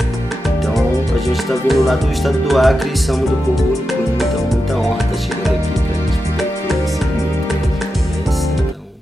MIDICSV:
0, 0, Header, 1, 6, 480
1, 0, Start_track
1, 0, Tempo, 625000
1, 1547, Time_signature, 4, 2, 24, 8
1, 6709, End_track
2, 0, Start_track
2, 0, Title_t, "Marimba"
2, 0, Program_c, 0, 12
2, 0, Note_on_c, 0, 70, 95
2, 322, Note_off_c, 0, 70, 0
2, 358, Note_on_c, 0, 74, 98
2, 576, Note_off_c, 0, 74, 0
2, 599, Note_on_c, 0, 72, 103
2, 840, Note_off_c, 0, 72, 0
2, 840, Note_on_c, 0, 70, 100
2, 1310, Note_off_c, 0, 70, 0
2, 1319, Note_on_c, 0, 70, 103
2, 1762, Note_off_c, 0, 70, 0
2, 1798, Note_on_c, 0, 67, 91
2, 1916, Note_off_c, 0, 67, 0
2, 1932, Note_on_c, 0, 67, 96
2, 2759, Note_on_c, 0, 69, 90
2, 2778, Note_off_c, 0, 67, 0
2, 2976, Note_off_c, 0, 69, 0
2, 2999, Note_on_c, 0, 72, 105
2, 3237, Note_on_c, 0, 74, 110
2, 3240, Note_off_c, 0, 72, 0
2, 3717, Note_on_c, 0, 77, 110
2, 3726, Note_off_c, 0, 74, 0
2, 4198, Note_on_c, 0, 75, 109
2, 4206, Note_off_c, 0, 77, 0
2, 4917, Note_on_c, 0, 74, 109
2, 4934, Note_off_c, 0, 75, 0
2, 5157, Note_on_c, 0, 72, 105
2, 5159, Note_off_c, 0, 74, 0
2, 6597, Note_on_c, 0, 67, 91
2, 6635, Note_off_c, 0, 72, 0
2, 6709, Note_off_c, 0, 67, 0
2, 6709, End_track
3, 0, Start_track
3, 0, Title_t, "Tine electric piano"
3, 0, Program_c, 1, 4
3, 0, Control_c, 1, 64, 127
3, 0, Note_on_c, 1, 53, 80
3, 0, Note_on_c, 1, 58, 71
3, 0, Note_on_c, 1, 62, 71
3, 0, Note_on_c, 1, 67, 87
3, 334, Note_off_c, 1, 58, 0
3, 337, Note_on_c, 1, 51, 77
3, 341, Note_off_c, 1, 62, 0
3, 342, Note_off_c, 1, 53, 0
3, 344, Note_on_c, 1, 58, 74
3, 347, Note_off_c, 1, 67, 0
3, 350, Note_on_c, 1, 62, 76
3, 356, Note_on_c, 1, 67, 89
3, 358, Control_c, 1, 64, 0
3, 492, Control_c, 1, 64, 127
3, 1222, Note_off_c, 1, 51, 0
3, 1225, Note_off_c, 1, 58, 0
3, 1228, Note_off_c, 1, 62, 0
3, 1231, Note_off_c, 1, 67, 0
3, 1298, Note_on_c, 1, 51, 78
3, 1304, Note_on_c, 1, 58, 68
3, 1311, Note_on_c, 1, 62, 69
3, 1317, Note_on_c, 1, 67, 84
3, 1522, Note_off_c, 1, 51, 0
3, 1525, Note_off_c, 1, 58, 0
3, 1529, Note_off_c, 1, 62, 0
3, 1532, Note_off_c, 1, 67, 0
3, 1538, Note_on_c, 1, 63, 79
3, 1544, Note_on_c, 1, 58, 71
3, 1551, Note_on_c, 1, 60, 72
3, 1557, Note_on_c, 1, 67, 89
3, 1558, Control_c, 1, 64, 0
3, 1713, Control_c, 1, 64, 127
3, 2422, Note_off_c, 1, 63, 0
3, 2425, Note_off_c, 1, 58, 0
3, 2429, Note_off_c, 1, 60, 0
3, 2432, Note_off_c, 1, 67, 0
3, 2497, Note_on_c, 1, 53, 93
3, 2504, Note_on_c, 1, 60, 91
3, 2510, Note_on_c, 1, 62, 91
3, 2516, Note_on_c, 1, 69, 106
3, 2517, Control_c, 1, 64, 0
3, 2639, Control_c, 1, 64, 127
3, 3162, Note_off_c, 1, 53, 0
3, 3165, Note_off_c, 1, 60, 0
3, 3168, Note_off_c, 1, 62, 0
3, 3171, Note_off_c, 1, 69, 0
3, 3218, Note_on_c, 1, 53, 79
3, 3225, Note_on_c, 1, 60, 72
3, 3231, Note_on_c, 1, 62, 72
3, 3238, Note_on_c, 1, 69, 84
3, 3442, Note_off_c, 1, 53, 0
3, 3446, Note_off_c, 1, 60, 0
3, 3449, Note_off_c, 1, 62, 0
3, 3452, Note_off_c, 1, 69, 0
3, 3458, Note_on_c, 1, 55, 79
3, 3465, Note_on_c, 1, 62, 72
3, 3471, Note_on_c, 1, 65, 69
3, 3477, Note_on_c, 1, 70, 88
3, 3478, Control_c, 1, 64, 0
3, 3629, Control_c, 1, 64, 127
3, 4169, Note_off_c, 1, 55, 0
3, 4178, Note_on_c, 1, 55, 81
3, 4184, Note_on_c, 1, 58, 74
3, 4186, Note_off_c, 1, 62, 0
3, 4187, Note_off_c, 1, 70, 0
3, 4189, Note_off_c, 1, 65, 0
3, 4190, Note_on_c, 1, 63, 74
3, 4197, Note_on_c, 1, 70, 88
3, 4198, Control_c, 1, 64, 0
3, 4328, Control_c, 1, 64, 127
3, 5062, Note_off_c, 1, 55, 0
3, 5065, Note_off_c, 1, 58, 0
3, 5068, Note_off_c, 1, 63, 0
3, 5072, Note_off_c, 1, 70, 0
3, 5138, Note_on_c, 1, 55, 76
3, 5144, Note_on_c, 1, 62, 73
3, 5150, Note_on_c, 1, 63, 72
3, 5157, Note_on_c, 1, 70, 86
3, 5362, Note_off_c, 1, 55, 0
3, 5365, Note_off_c, 1, 62, 0
3, 5369, Note_off_c, 1, 63, 0
3, 5372, Note_off_c, 1, 70, 0
3, 5378, Note_on_c, 1, 55, 77
3, 5384, Note_on_c, 1, 60, 68
3, 5390, Note_on_c, 1, 62, 55
3, 5396, Control_c, 1, 64, 0
3, 5396, Note_on_c, 1, 70, 88
3, 5440, Note_on_c, 1, 63, 72
3, 5443, Note_off_c, 1, 62, 0
3, 5532, Control_c, 1, 64, 127
3, 6262, Note_off_c, 1, 55, 0
3, 6265, Note_off_c, 1, 60, 0
3, 6271, Note_off_c, 1, 70, 0
3, 6293, Note_off_c, 1, 63, 0
3, 6338, Note_on_c, 1, 53, 96
3, 6344, Note_on_c, 1, 60, 86
3, 6351, Note_on_c, 1, 62, 86
3, 6357, Note_on_c, 1, 69, 105
3, 6358, Control_c, 1, 64, 0
3, 6514, Control_c, 1, 64, 127
3, 6709, Note_off_c, 1, 53, 0
3, 6709, Note_off_c, 1, 60, 0
3, 6709, Note_off_c, 1, 62, 0
3, 6709, Note_off_c, 1, 69, 0
3, 6709, End_track
4, 0, Start_track
4, 0, Title_t, "String section"
4, 0, Program_c, 2, 48
4, 0, Note_on_c, 2, 50, 78
4, 0, Note_on_c, 2, 58, 72
4, 0, Note_on_c, 2, 65, 70
4, 0, Note_on_c, 2, 67, 88
4, 340, Note_off_c, 2, 50, 0
4, 340, Note_off_c, 2, 65, 0
4, 346, Note_on_c, 2, 55, 84
4, 346, Note_on_c, 2, 62, 81
4, 1535, Note_off_c, 2, 62, 0
4, 1547, Note_on_c, 2, 60, 74
4, 2478, Note_off_c, 2, 58, 0
4, 2478, Note_off_c, 2, 67, 0
4, 2485, Note_off_c, 2, 55, 0
4, 2497, Note_off_c, 2, 60, 0
4, 2507, Note_on_c, 2, 50, 77
4, 2507, Note_on_c, 2, 57, 74
4, 2507, Note_on_c, 2, 60, 70
4, 2507, Note_on_c, 2, 65, 87
4, 3457, Note_off_c, 2, 50, 0
4, 3457, Note_off_c, 2, 57, 0
4, 3457, Note_off_c, 2, 60, 0
4, 3457, Note_off_c, 2, 65, 0
4, 3467, Note_on_c, 2, 53, 75
4, 3468, Note_on_c, 2, 58, 74
4, 3468, Note_on_c, 2, 65, 77
4, 3468, Note_on_c, 2, 67, 89
4, 4180, Note_off_c, 2, 53, 0
4, 4186, Note_on_c, 2, 63, 85
4, 5368, Note_off_c, 2, 65, 0
4, 5386, Note_on_c, 2, 60, 77
4, 6319, Note_off_c, 2, 58, 0
4, 6319, Note_off_c, 2, 67, 0
4, 6325, Note_off_c, 2, 63, 0
4, 6347, Note_on_c, 2, 57, 74
4, 6348, Note_on_c, 2, 50, 81
4, 6348, Note_on_c, 2, 65, 90
4, 6709, Note_off_c, 2, 50, 0
4, 6709, Note_off_c, 2, 57, 0
4, 6709, Note_off_c, 2, 60, 0
4, 6709, Note_off_c, 2, 65, 0
4, 6709, End_track
5, 0, Start_track
5, 0, Title_t, "Fingered electric bass"
5, 0, Program_c, 3, 33
5, 0, Note_on_c, 3, 34, 94
5, 188, Note_off_c, 3, 34, 0
5, 347, Note_on_c, 3, 39, 96
5, 536, Note_off_c, 3, 39, 0
5, 585, Note_on_c, 3, 39, 90
5, 880, Note_off_c, 3, 39, 0
5, 960, Note_on_c, 3, 39, 88
5, 1045, Note_off_c, 3, 39, 0
5, 1308, Note_on_c, 3, 38, 99
5, 1497, Note_off_c, 3, 38, 0
5, 1547, Note_on_c, 3, 39, 100
5, 1841, Note_off_c, 3, 39, 0
5, 1919, Note_on_c, 3, 38, 88
5, 2109, Note_off_c, 3, 38, 0
5, 2267, Note_on_c, 3, 39, 90
5, 2457, Note_off_c, 3, 39, 0
5, 2507, Note_on_c, 3, 38, 103
5, 2801, Note_off_c, 3, 38, 0
5, 3119, Note_on_c, 3, 36, 100
5, 3309, Note_off_c, 3, 36, 0
5, 3359, Note_on_c, 3, 29, 96
5, 3444, Note_off_c, 3, 29, 0
5, 3467, Note_on_c, 3, 31, 110
5, 3761, Note_off_c, 3, 31, 0
5, 3839, Note_on_c, 3, 34, 94
5, 4029, Note_off_c, 3, 34, 0
5, 4187, Note_on_c, 3, 39, 98
5, 4377, Note_off_c, 3, 39, 0
5, 4425, Note_on_c, 3, 39, 94
5, 4720, Note_off_c, 3, 39, 0
5, 4800, Note_on_c, 3, 39, 82
5, 4885, Note_off_c, 3, 39, 0
5, 5147, Note_on_c, 3, 38, 87
5, 5337, Note_off_c, 3, 38, 0
5, 5386, Note_on_c, 3, 39, 111
5, 5680, Note_off_c, 3, 39, 0
5, 5758, Note_on_c, 3, 38, 91
5, 5948, Note_off_c, 3, 38, 0
5, 6107, Note_on_c, 3, 39, 89
5, 6296, Note_off_c, 3, 39, 0
5, 6344, Note_on_c, 3, 38, 108
5, 6639, Note_off_c, 3, 38, 0
5, 6709, End_track
6, 0, Start_track
6, 0, Title_t, "Drums"
6, 0, Note_on_c, 9, 36, 91
6, 0, Note_on_c, 9, 37, 98
6, 0, Note_on_c, 9, 82, 108
6, 6, Note_on_c, 9, 26, 74
6, 75, Note_off_c, 9, 36, 0
6, 75, Note_off_c, 9, 82, 0
6, 76, Note_off_c, 9, 37, 0
6, 82, Note_off_c, 9, 26, 0
6, 103, Note_on_c, 9, 82, 74
6, 104, Note_on_c, 9, 60, 81
6, 180, Note_off_c, 9, 82, 0
6, 181, Note_off_c, 9, 60, 0
6, 236, Note_on_c, 9, 82, 66
6, 239, Note_on_c, 9, 37, 92
6, 245, Note_on_c, 9, 26, 74
6, 248, Note_on_c, 9, 61, 77
6, 313, Note_off_c, 9, 82, 0
6, 315, Note_off_c, 9, 37, 0
6, 322, Note_off_c, 9, 26, 0
6, 324, Note_off_c, 9, 61, 0
6, 342, Note_on_c, 9, 82, 62
6, 347, Note_on_c, 9, 36, 107
6, 347, Note_on_c, 9, 37, 96
6, 353, Note_on_c, 9, 26, 77
6, 419, Note_off_c, 9, 82, 0
6, 423, Note_off_c, 9, 37, 0
6, 424, Note_off_c, 9, 36, 0
6, 430, Note_off_c, 9, 26, 0
6, 483, Note_on_c, 9, 82, 83
6, 560, Note_off_c, 9, 82, 0
6, 585, Note_on_c, 9, 36, 99
6, 585, Note_on_c, 9, 64, 75
6, 586, Note_on_c, 9, 82, 78
6, 662, Note_off_c, 9, 36, 0
6, 662, Note_off_c, 9, 64, 0
6, 662, Note_off_c, 9, 82, 0
6, 722, Note_on_c, 9, 82, 46
6, 798, Note_off_c, 9, 82, 0
6, 823, Note_on_c, 9, 82, 52
6, 828, Note_on_c, 9, 36, 90
6, 836, Note_on_c, 9, 61, 84
6, 900, Note_off_c, 9, 82, 0
6, 904, Note_off_c, 9, 36, 0
6, 913, Note_off_c, 9, 61, 0
6, 959, Note_on_c, 9, 82, 92
6, 1036, Note_off_c, 9, 82, 0
6, 1067, Note_on_c, 9, 37, 98
6, 1067, Note_on_c, 9, 60, 72
6, 1068, Note_on_c, 9, 82, 71
6, 1073, Note_on_c, 9, 26, 75
6, 1144, Note_off_c, 9, 37, 0
6, 1144, Note_off_c, 9, 60, 0
6, 1145, Note_off_c, 9, 82, 0
6, 1150, Note_off_c, 9, 26, 0
6, 1196, Note_on_c, 9, 82, 52
6, 1273, Note_off_c, 9, 82, 0
6, 1302, Note_on_c, 9, 46, 80
6, 1302, Note_on_c, 9, 82, 58
6, 1307, Note_on_c, 9, 37, 95
6, 1313, Note_on_c, 9, 26, 72
6, 1318, Note_on_c, 9, 60, 54
6, 1318, Note_on_c, 9, 64, 76
6, 1379, Note_off_c, 9, 46, 0
6, 1379, Note_off_c, 9, 82, 0
6, 1383, Note_off_c, 9, 37, 0
6, 1390, Note_off_c, 9, 26, 0
6, 1395, Note_off_c, 9, 60, 0
6, 1395, Note_off_c, 9, 64, 0
6, 1437, Note_on_c, 9, 82, 87
6, 1445, Note_on_c, 9, 60, 50
6, 1514, Note_off_c, 9, 82, 0
6, 1522, Note_off_c, 9, 60, 0
6, 1546, Note_on_c, 9, 82, 90
6, 1547, Note_on_c, 9, 36, 106
6, 1547, Note_on_c, 9, 64, 76
6, 1623, Note_off_c, 9, 82, 0
6, 1624, Note_off_c, 9, 36, 0
6, 1624, Note_off_c, 9, 64, 0
6, 1680, Note_on_c, 9, 82, 56
6, 1757, Note_off_c, 9, 82, 0
6, 1789, Note_on_c, 9, 82, 58
6, 1866, Note_off_c, 9, 82, 0
6, 1919, Note_on_c, 9, 82, 107
6, 1920, Note_on_c, 9, 37, 97
6, 1926, Note_on_c, 9, 26, 73
6, 1996, Note_off_c, 9, 37, 0
6, 1996, Note_off_c, 9, 82, 0
6, 2003, Note_off_c, 9, 26, 0
6, 2024, Note_on_c, 9, 60, 83
6, 2025, Note_on_c, 9, 82, 76
6, 2026, Note_on_c, 9, 36, 103
6, 2101, Note_off_c, 9, 60, 0
6, 2101, Note_off_c, 9, 82, 0
6, 2103, Note_off_c, 9, 36, 0
6, 2157, Note_on_c, 9, 82, 67
6, 2160, Note_on_c, 9, 37, 95
6, 2166, Note_on_c, 9, 26, 78
6, 2167, Note_on_c, 9, 61, 75
6, 2234, Note_off_c, 9, 82, 0
6, 2236, Note_off_c, 9, 37, 0
6, 2243, Note_off_c, 9, 26, 0
6, 2244, Note_off_c, 9, 61, 0
6, 2264, Note_on_c, 9, 82, 60
6, 2267, Note_on_c, 9, 36, 108
6, 2340, Note_off_c, 9, 82, 0
6, 2344, Note_off_c, 9, 36, 0
6, 2404, Note_on_c, 9, 82, 82
6, 2481, Note_off_c, 9, 82, 0
6, 2504, Note_on_c, 9, 64, 76
6, 2507, Note_on_c, 9, 82, 80
6, 2581, Note_off_c, 9, 64, 0
6, 2583, Note_off_c, 9, 82, 0
6, 2643, Note_on_c, 9, 82, 46
6, 2720, Note_off_c, 9, 82, 0
6, 2745, Note_on_c, 9, 82, 55
6, 2748, Note_on_c, 9, 36, 89
6, 2755, Note_on_c, 9, 61, 84
6, 2822, Note_off_c, 9, 82, 0
6, 2825, Note_off_c, 9, 36, 0
6, 2832, Note_off_c, 9, 61, 0
6, 2881, Note_on_c, 9, 82, 91
6, 2958, Note_off_c, 9, 82, 0
6, 2986, Note_on_c, 9, 60, 75
6, 2987, Note_on_c, 9, 37, 100
6, 2989, Note_on_c, 9, 82, 75
6, 2994, Note_on_c, 9, 26, 74
6, 3063, Note_off_c, 9, 60, 0
6, 3064, Note_off_c, 9, 37, 0
6, 3066, Note_off_c, 9, 82, 0
6, 3071, Note_off_c, 9, 26, 0
6, 3117, Note_on_c, 9, 82, 50
6, 3194, Note_off_c, 9, 82, 0
6, 3223, Note_on_c, 9, 46, 80
6, 3223, Note_on_c, 9, 82, 57
6, 3227, Note_on_c, 9, 37, 96
6, 3234, Note_on_c, 9, 26, 77
6, 3238, Note_on_c, 9, 60, 55
6, 3238, Note_on_c, 9, 64, 80
6, 3300, Note_off_c, 9, 46, 0
6, 3300, Note_off_c, 9, 82, 0
6, 3304, Note_off_c, 9, 37, 0
6, 3310, Note_off_c, 9, 26, 0
6, 3315, Note_off_c, 9, 60, 0
6, 3315, Note_off_c, 9, 64, 0
6, 3358, Note_on_c, 9, 82, 89
6, 3365, Note_on_c, 9, 60, 50
6, 3435, Note_off_c, 9, 82, 0
6, 3441, Note_off_c, 9, 60, 0
6, 3467, Note_on_c, 9, 36, 110
6, 3467, Note_on_c, 9, 64, 80
6, 3467, Note_on_c, 9, 82, 92
6, 3544, Note_off_c, 9, 36, 0
6, 3544, Note_off_c, 9, 64, 0
6, 3544, Note_off_c, 9, 82, 0
6, 3601, Note_on_c, 9, 82, 57
6, 3678, Note_off_c, 9, 82, 0
6, 3710, Note_on_c, 9, 82, 59
6, 3787, Note_off_c, 9, 82, 0
6, 3839, Note_on_c, 9, 36, 91
6, 3840, Note_on_c, 9, 37, 96
6, 3840, Note_on_c, 9, 82, 114
6, 3847, Note_on_c, 9, 26, 79
6, 3916, Note_off_c, 9, 36, 0
6, 3916, Note_off_c, 9, 82, 0
6, 3917, Note_off_c, 9, 37, 0
6, 3924, Note_off_c, 9, 26, 0
6, 3944, Note_on_c, 9, 60, 82
6, 3945, Note_on_c, 9, 82, 71
6, 4021, Note_off_c, 9, 60, 0
6, 4022, Note_off_c, 9, 82, 0
6, 4077, Note_on_c, 9, 82, 64
6, 4080, Note_on_c, 9, 37, 93
6, 4086, Note_on_c, 9, 26, 77
6, 4086, Note_on_c, 9, 61, 75
6, 4154, Note_off_c, 9, 82, 0
6, 4157, Note_off_c, 9, 37, 0
6, 4163, Note_off_c, 9, 26, 0
6, 4163, Note_off_c, 9, 61, 0
6, 4184, Note_on_c, 9, 82, 60
6, 4187, Note_on_c, 9, 36, 110
6, 4188, Note_on_c, 9, 37, 97
6, 4195, Note_on_c, 9, 26, 76
6, 4260, Note_off_c, 9, 82, 0
6, 4264, Note_off_c, 9, 36, 0
6, 4265, Note_off_c, 9, 37, 0
6, 4272, Note_off_c, 9, 26, 0
6, 4324, Note_on_c, 9, 82, 83
6, 4401, Note_off_c, 9, 82, 0
6, 4424, Note_on_c, 9, 64, 74
6, 4425, Note_on_c, 9, 36, 97
6, 4426, Note_on_c, 9, 82, 81
6, 4501, Note_off_c, 9, 64, 0
6, 4502, Note_off_c, 9, 36, 0
6, 4503, Note_off_c, 9, 82, 0
6, 4563, Note_on_c, 9, 82, 50
6, 4639, Note_off_c, 9, 82, 0
6, 4664, Note_on_c, 9, 82, 54
6, 4668, Note_on_c, 9, 36, 95
6, 4675, Note_on_c, 9, 61, 81
6, 4741, Note_off_c, 9, 82, 0
6, 4745, Note_off_c, 9, 36, 0
6, 4752, Note_off_c, 9, 61, 0
6, 4799, Note_on_c, 9, 82, 99
6, 4876, Note_off_c, 9, 82, 0
6, 4905, Note_on_c, 9, 60, 77
6, 4907, Note_on_c, 9, 37, 99
6, 4909, Note_on_c, 9, 82, 76
6, 4913, Note_on_c, 9, 26, 76
6, 4982, Note_off_c, 9, 60, 0
6, 4984, Note_off_c, 9, 37, 0
6, 4985, Note_off_c, 9, 82, 0
6, 4990, Note_off_c, 9, 26, 0
6, 5036, Note_on_c, 9, 82, 50
6, 5113, Note_off_c, 9, 82, 0
6, 5142, Note_on_c, 9, 46, 81
6, 5142, Note_on_c, 9, 82, 56
6, 5146, Note_on_c, 9, 37, 94
6, 5153, Note_on_c, 9, 26, 80
6, 5157, Note_on_c, 9, 60, 55
6, 5157, Note_on_c, 9, 64, 75
6, 5219, Note_off_c, 9, 46, 0
6, 5219, Note_off_c, 9, 82, 0
6, 5223, Note_off_c, 9, 37, 0
6, 5230, Note_off_c, 9, 26, 0
6, 5234, Note_off_c, 9, 60, 0
6, 5234, Note_off_c, 9, 64, 0
6, 5277, Note_on_c, 9, 82, 93
6, 5283, Note_on_c, 9, 60, 49
6, 5354, Note_off_c, 9, 82, 0
6, 5360, Note_off_c, 9, 60, 0
6, 5385, Note_on_c, 9, 64, 77
6, 5386, Note_on_c, 9, 37, 90
6, 5386, Note_on_c, 9, 82, 92
6, 5387, Note_on_c, 9, 36, 110
6, 5393, Note_on_c, 9, 26, 77
6, 5462, Note_off_c, 9, 64, 0
6, 5463, Note_off_c, 9, 36, 0
6, 5463, Note_off_c, 9, 37, 0
6, 5463, Note_off_c, 9, 82, 0
6, 5470, Note_off_c, 9, 26, 0
6, 5520, Note_on_c, 9, 82, 56
6, 5597, Note_off_c, 9, 82, 0
6, 5629, Note_on_c, 9, 82, 58
6, 5706, Note_off_c, 9, 82, 0
6, 5759, Note_on_c, 9, 37, 98
6, 5759, Note_on_c, 9, 82, 113
6, 5766, Note_on_c, 9, 26, 76
6, 5835, Note_off_c, 9, 82, 0
6, 5836, Note_off_c, 9, 37, 0
6, 5843, Note_off_c, 9, 26, 0
6, 5863, Note_on_c, 9, 60, 82
6, 5864, Note_on_c, 9, 82, 74
6, 5866, Note_on_c, 9, 36, 102
6, 5939, Note_off_c, 9, 60, 0
6, 5941, Note_off_c, 9, 82, 0
6, 5943, Note_off_c, 9, 36, 0
6, 5996, Note_on_c, 9, 82, 62
6, 5999, Note_on_c, 9, 37, 93
6, 6005, Note_on_c, 9, 26, 76
6, 6006, Note_on_c, 9, 61, 75
6, 6073, Note_off_c, 9, 82, 0
6, 6076, Note_off_c, 9, 37, 0
6, 6082, Note_off_c, 9, 26, 0
6, 6083, Note_off_c, 9, 61, 0
6, 6102, Note_on_c, 9, 46, 80
6, 6102, Note_on_c, 9, 82, 62
6, 6107, Note_on_c, 9, 36, 108
6, 6179, Note_off_c, 9, 46, 0
6, 6179, Note_off_c, 9, 82, 0
6, 6183, Note_off_c, 9, 36, 0
6, 6243, Note_on_c, 9, 82, 86
6, 6320, Note_off_c, 9, 82, 0
6, 6344, Note_on_c, 9, 64, 73
6, 6345, Note_on_c, 9, 36, 98
6, 6346, Note_on_c, 9, 82, 80
6, 6420, Note_off_c, 9, 64, 0
6, 6421, Note_off_c, 9, 36, 0
6, 6422, Note_off_c, 9, 82, 0
6, 6482, Note_on_c, 9, 82, 49
6, 6559, Note_off_c, 9, 82, 0
6, 6584, Note_on_c, 9, 82, 56
6, 6588, Note_on_c, 9, 36, 89
6, 6595, Note_on_c, 9, 61, 82
6, 6660, Note_off_c, 9, 82, 0
6, 6664, Note_off_c, 9, 36, 0
6, 6671, Note_off_c, 9, 61, 0
6, 6709, End_track
0, 0, End_of_file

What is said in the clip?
Então a gente está vindo lá do estado do Acre e somos do povo único, então muita honra estar tá chegando aqui para a gente poder ter esse momento né, de conversa. Então